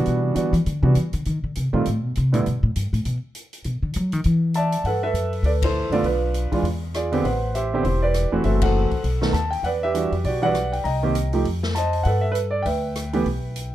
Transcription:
Already playing: grand piano E3 G3 B3 D4 F#4
0.06 upright bass B2, closed hi-hat
0.24 upright bass C3
0.34 upright bass D3, grand piano E3 G3 B3 D4 F#4, closed hi-hat
0.53 upright bass E3, closed hi-hat
0.66 upright bass D3, closed hi-hat
0.83 upright bass C3, grand piano E3 G3 B3 D4 F#4
0.95 upright bass E3, closed hi-hat
1.13 upright bass D3, closed hi-hat
1.25 upright bass D#3, closed hi-hat
1.44 upright bass D3
1.55 upright bass C3, closed hi-hat
1.73 upright bass A#2, grand piano D#3 G3 A3 C4 F4
1.86 upright bass A2, closed hi-hat
2.03 upright bass B2
2.15 upright bass C3, closed hi-hat
2.32 upright bass A#2, grand piano D3 G3 A3 B3 E4, closed hi-hat
2.46 upright bass B2, closed hi-hat
2.63 upright bass A2
2.76 upright bass G2, closed hi-hat
2.93 upright bass A2, closed hi-hat
3.05 upright bass B2, closed hi-hat
3.35 closed hi-hat
3.53 closed hi-hat
3.64 upright bass B2, closed hi-hat
3.83 upright bass D3
3.94 upright bass F#3, closed hi-hat
4.12 upright bass D#3, closed hi-hat
4.24 upright bass E3, closed hi-hat
4.54 grand piano D5 E5 A5, closed hi-hat
4.72 closed hi-hat
4.84 upright bass G2, grand piano A4 B4 F#5, open hi-hat
5.03 grand piano A4 B4 E5
5.13 upright bass F#2, closed hi-hat
5.33 open hi-hat
5.43 upright bass D2, grand piano A4 B4 D5, open hi-hat
5.62 grand piano E4 A4 C5, kick, ride
5.90 upright bass F#2, grand piano D3 A3 B3 F4 D5, open hi-hat
6.03 upright bass B1, grand piano B4, open hi-hat
6.07 grand piano D4 F4
6.34 closed hi-hat
6.52 grand piano E3 G#3 D4 F4, kick, open hi-hat
6.63 upright bass E2, open hi-hat
6.94 grand piano F4 G#4 D5, cross-stick, closed hi-hat
7.12 grand piano D3 B3 C4 G4, open hi-hat
7.24 upright bass A1, grand piano B4 C5 F#5, open hi-hat
7.55 grand piano G4 C5 E5, closed hi-hat
7.74 grand piano D3 B3 C4 G4
7.83 upright bass E1, grand piano E4 G4 C5, open hi-hat
8.02 grand piano G4 B4 D5
8.14 cross-stick, closed hi-hat
8.32 upright bass E1, grand piano E3 A3 C4 F#4
8.44 upright bass F#1, grand piano E3 A3 C4 F#4 A4 C5 E5, open hi-hat
8.62 grand piano A4 C5 F#5, kick, ride
8.91 kick, open hi-hat
9.04 upright bass B1, open hi-hat
9.21 grand piano D#3 A3 B3 A4, snare
9.33 upright bass D#2, grand piano A5, cross-stick, closed hi-hat
9.51 grand piano G5, open hi-hat
9.63 upright bass E2, grand piano B4 D5 F#5, open hi-hat
9.83 grand piano G4 B4 E5
9.94 grand piano E3 G3 D4 F#4, closed hi-hat
10.12 upright bass F2, open hi-hat
10.24 upright bass B1, grand piano G4 D5, open hi-hat
10.28 grand piano F#4
10.42 grand piano E3 G3 D4 F#4 B4 D5 F#5
10.55 cross-stick, closed hi-hat
10.72 grand piano G5, open hi-hat
10.84 upright bass C2, grand piano D#5 G5 A#5, open hi-hat
11.03 grand piano D#3 A#3 C4 G4
11.15 closed hi-hat
11.33 grand piano F3 A3 D#4 G4, open hi-hat
11.44 upright bass F2, open hi-hat
11.63 snare
11.75 grand piano C5 D#5 A5, cross-stick, closed hi-hat
11.93 open hi-hat
12.03 upright bass G2, grand piano A4 B4 F#5, open hi-hat
12.21 grand piano E5
12.32 grand piano B4, closed hi-hat
12.51 grand piano D5
12.62 upright bass D2, grand piano B4 E5 G5, open hi-hat
12.96 cross-stick, closed hi-hat
13.13 grand piano E3 A3 B3 G4, open hi-hat
13.25 upright bass B1, open hi-hat
13.56 closed hi-hat

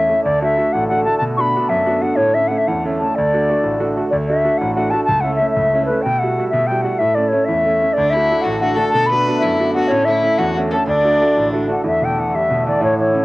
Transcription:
Already playing: accordion A3, flute E5
0.09 grand piano A3 C#4 E4
0.21 accordion D3 A3, flute D5
0.25 grand piano D2
0.42 grand piano A3 D4 F#4, flute E5
0.57 grand piano A3 D4 F#4
0.73 grand piano A1, flute F#5
0.88 grand piano A3 D4 F#4, flute F#5
1.04 grand piano A3 D4 F#4, flute A5
1.18 grand piano B2, flute A5
1.37 grand piano B3 D4 F#4, flute B5 C#6
1.56 grand piano B3 D4 F#4
1.69 grand piano F#2, flute E5
1.86 grand piano B3 D4 F#4
2.01 grand piano B3 D4 F#4, flute F#5
2.16 grand piano A2, flute C#5
2.34 grand piano A3 C#4 E4, flute E5
2.48 grand piano A3 C#4 E4, flute F#5
2.57 flute E5
2.67 grand piano E2, flute F#5
2.85 grand piano A3 C#4 E4
3.00 grand piano A3 C#4 E4, flute A5
3.15 grand piano D2, flute D5
3.33 grand piano A3 D4 F#4
3.50 grand piano A3 D4 F#4
3.63 grand piano A1
3.80 grand piano A3 D4 F#4
3.96 grand piano A3 D4 F#4
4.10 grand piano D2, accordion A3, flute D5
4.27 grand piano A3 D4 F#4, flute E5
4.44 grand piano A3 D4 F#4
4.58 grand piano A1, flute F#5
4.74 grand piano A3 D4 F#4, flute F#5
4.90 grand piano A3 D4 F#4, flute A5
5.04 flute A5
5.09 grand piano C#2
5.20 grand piano A3 C#4 E4, flute F#5
5.35 flute E5
5.39 grand piano A3 C#4 E4
5.51 flute E5
5.56 grand piano C#2
5.74 grand piano A3 C#4 E4
5.85 flute B4
5.89 grand piano A3 C#4 E4
6.02 grand piano B2, flute G5
6.19 grand piano G3 E4, flute F#5
6.23 grand piano F#4
6.38 grand piano G3 E4 F#4
6.49 flute E5
6.53 grand piano B2
6.67 grand piano G3 E4 F#4, flute G5
6.81 grand piano G3 E4 F#4, flute F#5
6.99 grand piano A2, flute E5
7.15 grand piano A3 C#4 E4, flute D5
7.28 grand piano A3, flute C#5
7.33 grand piano C#4 E4
7.45 grand piano E2, flute E5
7.66 grand piano A3 C#4 E4
7.82 grand piano A3 C#4 E4
7.93 accordion D3 A3, flute D5
7.97 grand piano D2, fiddle D4
8.10 fiddle E4, flute E5
8.16 grand piano A3 D4 F#4
8.31 grand piano A3 D4 F#4
8.41 fiddle F#4, flute F#5
8.45 grand piano A1
8.60 grand piano A3 D4 F#4, fiddle F#4, flute F#5
8.75 grand piano A3 D4 F#4, fiddle A4, flute A5
8.89 fiddle A4, flute A5
8.94 grand piano B2
9.06 flute B5
9.11 grand piano B3 D4 F#4, fiddle B4
9.27 grand piano B3 D4 F#4
9.38 fiddle E4, flute E5
9.44 grand piano F#2
9.59 grand piano B3 D4 F#4
9.73 grand piano B3 D4 F#4, fiddle F#4, flute F#5
9.88 grand piano A2, fiddle C#4, flute C#5
10.05 grand piano A3, fiddle E4, flute E5
10.09 grand piano C#4 E4
10.23 grand piano A3 C#4 E4
10.38 grand piano E2, fiddle F#4, flute F#5
10.57 grand piano A3 C#4 E4
10.71 grand piano A3 C#4 E4, fiddle A4, flute A5
10.87 grand piano D2, fiddle D4, flute D5
11.05 grand piano A3 D4 F#4
11.21 grand piano A3 D4 F#4
11.37 grand piano A1
11.53 grand piano A3 D4 F#4
11.68 grand piano A3 D4 F#4, flute F#5
11.83 grand piano E2, accordion D3 A3, flute E5
12.01 grand piano B2, flute G5
12.18 grand piano E3, flute F#5
12.34 grand piano G3, flute E5
12.50 grand piano B2
12.66 grand piano E3, flute D5
12.81 grand piano A2, flute C#5
12.99 grand piano E3, flute C#5
13.14 grand piano C#4

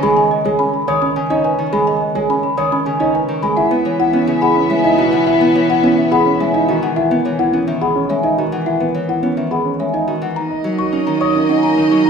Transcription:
Already playing: harp C#3 D#3 B3 C#4 D#4
0.03 harp G#3, grand piano G#4, marimba B5, celesta B5
0.17 grand piano D#5, marimba G#5
0.31 celesta D#5
0.45 harp G#3, grand piano G#4, marimba C#5
0.59 grand piano C#4, marimba B5
0.74 celesta B5
0.88 harp D#3, grand piano C#5, marimba G#5, celesta D#6
1.02 grand piano C#4, marimba B5
1.16 harp C#3, celesta G#5
1.30 harp C#4, grand piano D#4, marimba C#5, celesta D#5
1.44 grand piano B4, marimba G#5
1.59 harp D#3
1.73 harp G#3, grand piano G#4, marimba B5, celesta B5
1.87 grand piano D#5, marimba G#5
2.01 celesta D#5
2.15 harp G#3, grand piano G#4, marimba C#5
2.29 grand piano C#4, marimba B5
2.43 celesta B5
2.57 harp D#3, grand piano C#5, marimba G#5, celesta D#6
2.72 grand piano C#4, marimba B5
2.86 harp C#3, celesta G#5
3.00 harp C#4, grand piano D#4, marimba C#5, celesta D#5
3.15 grand piano B4, marimba G#5
3.29 harp D#3
3.42 harp G#3, grand piano G#4, celesta B5, marimba B5
3.57 violin section B3 E5, grand piano E4, alto flute E4, marimba E5, celesta F#5
3.71 harp B3, grand piano B4
3.85 harp E3, marimba C#5
3.99 grand piano E4, marimba F#5
4.13 harp B3, grand piano C#4
4.27 harp C#3, marimba E5
4.42 grand piano G#4, marimba F#5, celesta B5
4.56 grand piano C#4
4.70 harp G#3, marimba C#5, celesta E5
4.84 grand piano D#4, celesta D#5, marimba E5
4.98 harp B2, grand piano F#4
5.12 harp E3, marimba F#5
5.27 grand piano E4, marimba E5, celesta F#5
5.41 harp B3, grand piano B4
5.55 harp E3, marimba C#5
5.69 grand piano E4, marimba F#5
5.83 harp B3, grand piano C#4
5.98 marimba E5
6.11 grand piano G#4, marimba F#5, celesta B5
6.26 grand piano C#4
6.40 harp G#3, marimba C#5, celesta E5
6.54 grand piano D#4, celesta D#5, marimba E5
6.68 harp D#3, grand piano F#4
6.83 harp E3, marimba F#5
6.96 grand piano E4, marimba E5, celesta F#5
7.11 harp B3, grand piano B4
7.25 harp E3, marimba C#5
7.39 grand piano E4, marimba F#5
7.53 harp B3, grand piano C#4
7.67 harp D#3, marimba E5
7.81 grand piano G#4, marimba F#5, celesta B5
7.96 grand piano C#4
8.09 harp G#3, marimba C#5, celesta E5
8.23 grand piano D#4, celesta D#5, marimba E5
8.38 harp D#3, grand piano F#4
8.52 harp E3, marimba F#5
8.66 grand piano E4, marimba E5, celesta F#5
8.80 harp B3, grand piano B4
8.95 harp E3, marimba C#5
9.09 grand piano E4, marimba F#5
9.23 harp B3, grand piano C#4
9.37 harp D#3, marimba E5
9.51 grand piano G#4, marimba F#5, celesta B5
9.65 grand piano C#4
9.79 harp G#3, marimba C#5, celesta E5
9.94 grand piano D#4, celesta D#5, marimba E5
10.08 harp D#3, grand piano F#4
10.22 harp E3, marimba F#5
10.36 violin section A#3 D#5, alto flute D#4, celesta A#5, marimba A#5
10.50 grand piano D#5
10.64 harp F#3, marimba D#5
10.79 grand piano F#4, marimba C#6
10.92 grand piano C#4, harp D#4
11.07 harp D#3, marimba A#5
11.21 grand piano C#5, marimba C#6, celesta D#6
11.35 grand piano C#4
11.49 harp C#4, marimba D#5, celesta F#5
11.63 grand piano D#4, marimba A#5
11.77 harp D#3, grand piano A#4
11.91 harp F#3, marimba C#6
12.06 marimba A#5, celesta A#5

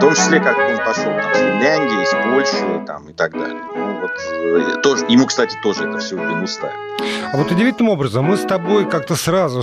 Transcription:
0.00 accordion G#4 B4
0.17 hollow-body jazz guitar F#3 A3 D#4 F#4 A4, accordion F#4 A4
0.21 accordion B4
0.26 accordion F#4 A4
0.40 accordion G#4 B4
0.55 upright bass G#1, accordion G#4 C#5
0.78 accordion B4 D#5
0.96 hollow-body jazz guitar D#3 G#3 C#4 D#4 G#4, accordion G#4 D#5
1.16 accordion A4 C#5
1.32 upright bass G#1, hollow-body jazz guitar D#3 G#3 C4 D#4 G#4, accordion G#4 C5
1.73 upright bass C#2, accordion G#4 C#5
2.11 hollow-body jazz guitar G#3 B3 C#4 E4 G#4
2.52 hollow-body jazz guitar G#3 B3 C#4 E4 G#4
2.92 upright bass E2
3.33 hollow-body jazz guitar B3 D#4 E4 G#4, accordion E4
3.68 accordion G#4
3.75 hollow-body jazz guitar B3 D#4 E4 G#4, accordion G#4
3.99 accordion B4
4.15 upright bass E2, accordion C#5
4.56 hollow-body jazz guitar B3 D#4 E4 G#4, accordion B4
4.95 hollow-body jazz guitar B3 D#4 E4 G#4, accordion A4
5.16 accordion G#4
5.35 upright bass A1, accordion A4
5.76 hollow-body jazz guitar A3 C#4 E4 G#4, accordion B4
5.97 accordion C#5
6.17 hollow-body jazz guitar A3 C#4 E4 G#4, accordion B4
6.42 accordion A4
6.58 upright bass A1, accordion G#4
6.98 hollow-body jazz guitar A3 C#4 E4 G#4
7.20 accordion F#4
7.37 hollow-body jazz guitar A3 C#4 E4 G#4, accordion E4
7.61 accordion G#4
7.82 upright bass B1
8.17 accordion G#4
8.22 hollow-body jazz guitar A3 B3 D#4 F#4, accordion F#4
8.55 accordion A4
8.64 hollow-body jazz guitar A3 B3 D#4 F#4, accordion A4
8.87 accordion C#5
9.06 upright bass B1

